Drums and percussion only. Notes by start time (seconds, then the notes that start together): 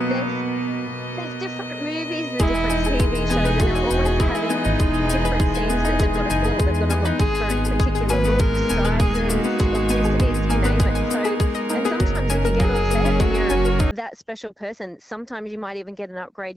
2.39 kick, shaker
2.55 shaker
2.70 shaker
2.84 shaker
3.00 kick, shaker
3.15 shaker
3.30 shaker
3.45 shaker
3.60 kick, shaker
3.75 shaker
3.90 shaker
4.05 shaker
4.20 kick, shaker
4.35 shaker
4.50 shaker
4.64 shaker
4.80 kick, shaker
4.94 shaker
5.09 shaker
5.25 shaker
5.40 kick, shaker
5.54 shaker
5.70 shaker
5.85 shaker
5.99 kick, shaker
6.14 shaker
6.30 shaker
6.44 shaker
6.59 kick, shaker
6.74 shaker
6.90 shaker
7.05 shaker
7.20 kick, shaker
7.35 shaker
7.50 shaker
7.65 shaker
7.80 kick, shaker
7.95 shaker
8.09 shaker
8.24 shaker
8.39 kick, shaker
8.55 shaker
8.69 shaker
8.85 shaker
9.00 kick, shaker
9.14 shaker
9.30 shaker
9.44 shaker
9.59 kick, shaker
9.75 shaker
9.89 shaker
10.05 shaker
10.20 kick, shaker
10.34 shaker
10.50 shaker
10.64 shaker
10.80 kick, shaker
10.95 shaker
11.11 shaker
11.25 shaker
11.40 kick, shaker
11.55 shaker
11.69 shaker
11.85 shaker
12.00 kick, shaker
12.15 shaker
12.30 shaker
12.45 shaker
12.60 kick, shaker
12.76 shaker
12.91 shaker
13.05 shaker
13.20 kick, shaker
13.35 shaker
13.50 shaker
13.65 shaker
13.80 kick, shaker